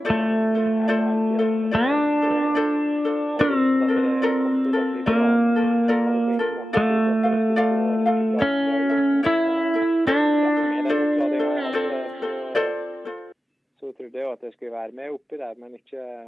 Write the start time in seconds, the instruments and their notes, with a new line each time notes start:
0.05 ukulele F4 A4 C5 D5
0.10 pedal steel guitar A3
0.55 ukulele F4 A4 C5
0.88 ukulele F4 A4 C5 D5
1.39 ukulele F4 A4 C5
1.71 pedal steel guitar D4, ukulele F4 A4 C5 D5
2.22 ukulele F4 A4 C5
2.55 ukulele F4 A4 C5 D5
3.05 ukulele F4 A4 C5
3.39 pedal steel guitar C4, ukulele F4 A4 A#4 D5
3.88 ukulele F4 A4 A#4
4.22 ukulele F4 A4 A#4 D5
4.73 ukulele F4 A4 A#4
5.06 pedal steel guitar A#3, ukulele F4 A4 A#4 D5
5.56 ukulele F4 A4 A#4
5.88 ukulele F4 A4 A#4 D5
6.39 ukulele F4 A4 A#4
6.73 pedal steel guitar A3, ukulele F4 A4 D5 F5
7.23 ukulele F4 A4 F5
7.56 ukulele F4 A4 D5 F5
8.06 ukulele F4 A4 F5
8.39 pedal steel guitar C#4, ukulele E4 A4 C#5 E5
8.90 ukulele E4 A4 E5
9.23 ukulele E4 A4 C#5 E5, pedal steel guitar E4
9.74 ukulele E4 A4 E5
10.07 pedal steel guitar D4, ukulele F4 A4 C5 D5
10.57 ukulele F4 A4 C5
10.89 ukulele F4 A4 C5 D5
11.39 ukulele F4 A4 C5
11.64 pedal steel guitar C4
11.73 ukulele F4 A4 C5 D5
12.22 ukulele F4 A4 C5
12.55 ukulele F4 A4 C5 D5
13.05 ukulele F4 A4 C5